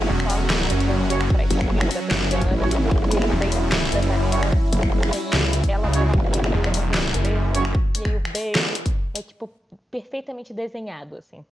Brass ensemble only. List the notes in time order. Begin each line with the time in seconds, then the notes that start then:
1.10 C#4 F#4 C#5
2.31 C#4 F#4 C#5
2.61 C#4 F#4 C#5
4.32 C#4 F#4 C#5
5.93 C#4 F#4 C#5
7.54 C#4 F#4 C#5